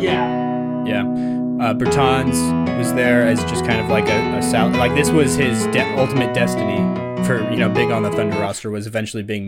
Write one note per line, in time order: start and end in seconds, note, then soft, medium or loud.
0.06 1.79 B2 medium
0.06 1.79 D#3 medium
0.06 1.39 F#4 medium
0.11 1.40 B3 medium
1.85 2.66 E2 medium
1.85 2.65 G#4 loud
2.05 2.66 E4 medium
2.27 3.03 B3 medium
2.48 3.20 E3 medium
2.66 3.37 B2 medium
2.66 3.36 C#5 loud
2.85 3.38 E4 medium
3.04 3.39 B3 medium
3.21 3.39 E3 medium
3.37 4.69 E2 medium
3.37 3.70 B4 loud
3.55 4.23 F#4 medium
3.70 4.40 B3 medium
3.70 3.89 A4 loud
3.89 4.56 F#3 medium
3.89 4.06 G#4 medium
4.07 4.73 B2 medium
4.07 4.71 A4 loud
4.24 4.74 F#4 medium
4.41 4.74 B3 medium
4.57 4.74 F#3 medium
4.73 5.39 E2 medium
4.73 5.74 B4 loud
4.89 5.41 G#4 medium
5.06 5.41 B3 medium
5.24 5.42 G#3 medium
5.42 6.14 A2 loud
5.60 5.96 G#3 medium
5.78 6.16 C#4 medium
5.78 5.97 A4 loud
5.97 6.16 G#3 medium
5.97 6.17 G#4 loud
6.16 6.93 B2 medium
6.16 7.31 F#4 medium
6.37 6.75 F#3 medium
6.57 6.96 E4 medium
6.77 6.96 F#3 medium
6.96 7.72 B2 medium
7.17 7.55 F#3 medium
7.37 7.75 D#4 medium
7.56 7.75 F#3 medium
7.75 8.47 E3 medium
7.75 8.28 G#4 loud
7.93 8.30 G#3 medium
8.12 8.47 E4 medium
8.31 8.47 G#3 medium
8.31 8.47 A4 medium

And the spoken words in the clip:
yeah, Yeah. Uh, Bertans was there as just kind of like a, a sal- like this was his de- ultimate destiny for, you know, big on the Thunder roster was eventually being